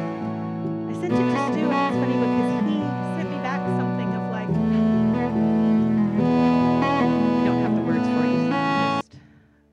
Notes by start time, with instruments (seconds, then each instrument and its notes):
Already playing: felt piano A2 E3, harmonium A2 F#3 C#4, cello E3
0.21 felt piano A2
0.64 felt piano E3
1.08 harmonium B2 A3 D4, felt piano B2, cello B3
1.35 cello C#4
1.48 cello B3
1.52 felt piano F#3, cello A3
1.63 cello B3
1.72 cello C#4
1.93 felt piano B2, cello B3
2.38 felt piano F#3
2.60 cello G#3
2.79 felt piano B2, cello F#3, harmonium B3
3.23 felt piano F#3
3.65 felt piano B2
4.07 felt piano F#3
4.49 felt piano E2, harmonium E2 B2 A3, cello A3
4.92 felt piano B2
5.14 cello B3
5.33 felt piano E3, cello A3
5.78 felt piano B2
5.97 cello G#3
6.18 felt piano E2, cello B3
6.22 harmonium E2 G#3
6.60 felt piano B2
6.82 cello C#4
7.00 felt piano E3, cello B3
7.14 cello A3 B3
7.46 felt piano B2
7.66 cello A3
7.87 felt piano A2, cello B3
7.91 harmonium C#3 A3 B3
8.33 felt piano E3
8.51 cello C#4
8.76 felt piano A2